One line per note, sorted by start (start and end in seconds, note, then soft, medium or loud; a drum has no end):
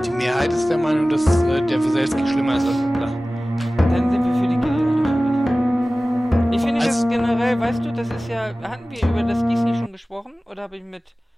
0.00 9.03 A#2 soft
0.06 0.14 F4 medium
0.12 0.43 F#4 medium
0.40 0.87 F4 medium
0.40 frame drum medium
0.86 1.27 D#4 medium
1.27 1.71 F4 medium
1.27 frame drum medium
1.70 2.06 D#4 medium
2.06 2.14 D#4 soft
2.12 3.37 C#4 medium
2.12 frame drum soft
2.54 frame drum soft
2.95 frame drum soft
3.79 4.65 B3 medium
3.79 frame drum medium
4.63 4.70 D#4 medium
4.63 frame drum soft
4.69 4.78 C#4 medium
4.77 5.07 D#4 medium
5.05 5.48 C#4 medium
5.05 frame drum soft
5.47 5.88 B3 medium
5.47 frame drum soft
5.89 6.33 B3 medium
6.32 8.11 A#3 medium
6.32 frame drum medium
7.19 frame drum soft
7.64 frame drum soft
8.11 frame drum soft
9.02 9.87 A#2 soft
9.02 9.87 A#3 medium
9.02 frame drum medium